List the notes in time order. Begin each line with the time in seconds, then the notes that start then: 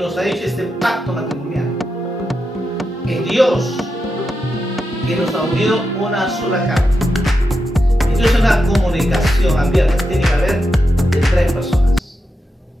Already playing: F3 C4 F4 G#4, riser
0.07 F1 C5
0.21 G#4
0.32 C5, kick
0.46 mid tom
0.57 F4, mid tom
0.81 F1 F4, kick, mid tom
1.06 mid tom
1.20 G#4
1.31 kick
1.45 F4
1.56 F4, mid tom
1.70 F4
1.80 F5, kick, mid tom
1.95 A#4
2.05 C5
2.19 C2 G#4, mid tom
2.30 kick, mid tom
2.55 F2 F4, mid tom
2.80 C3 G3 C4 D#4 F4, kick, mid tom
3.05 mid tom
3.19 G4
3.29 kick, mid tom
3.43 F4
3.54 F4, mid tom
3.68 F4
3.79 F1 F5, kick, mid tom
3.94 A#4
4.04 F1 C5, mid tom
4.18 G4
4.29 kick, mid tom
4.43 mid tom
4.53 F4, mid tom
4.78 F1 F4, kick, mid tom
4.93 mid tom
5.03 mid tom
5.17 G4, mid tom
5.28 kick, mid tom
5.42 F4, mid tom
5.53 F4, mid tom
5.67 F4, mid tom
5.78 swell
6.27 high tom
6.41 high tom
6.66 mid tom
6.76 F3 C4 F4 G#4, finger snap, kick, impact, shaker
6.92 shaker
7.01 mid tom, high bongo, high conga, shaker
7.15 G#4, finger snap, high conga, low conga, shaker
7.26 kick, clap, high bongo, shaker
7.40 F4, shaker
7.51 F4, mid tom, low bongo, low conga, shaker
7.65 F4, shaker
7.75 F1 F5, kick, shaker
7.90 A#4, shaker
8.00 F1 C5, finger snap, high bongo, low conga, shaker
8.14 G#4, shaker
8.25 C5, kick, clap, shaker
8.40 mid tom, shaker
8.50 F4, low bongo, high conga, shaker
8.64 low conga, shaker
8.75 F1 F4, finger snap, kick, shaker
8.89 low bongo, shaker
9.00 mid tom, high bongo, high conga, shaker
9.13 G#4, finger snap, low bongo, high conga, shaker
9.24 kick, clap, high bongo, shaker
9.39 F4, shaker
9.49 F4, mid tom, low bongo, low conga, shaker
9.64 F4, shaker
9.74 F5, kick, low bongo, shaker
9.88 A#4, clap, low bongo, shaker
9.98 C5, finger snap, high conga, shaker
10.13 C2 G#4, shaker
10.24 kick, clap, mid tom, shaker
10.38 shaker
10.48 F2 F4, high bongo, high conga, shaker
10.62 shaker
10.73 C3 G3 D#4, finger snap, kick, shaker
10.87 shaker
10.98 mid tom, high bongo, high conga, shaker
11.12 G4, finger snap, high conga, low conga, shaker
11.23 kick, clap, high bongo, shaker
11.37 F4, shaker
11.47 F4, mid tom, low bongo, low conga, shaker
11.62 F4, shaker
11.72 F1 F5, kick, shaker
11.87 A#4, shaker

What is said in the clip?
nos ha hecho este pacto matrimonial. Es Dios que nos ha unido una sola carne. Entonces una comunicación abierta tiene que haber de tres personas.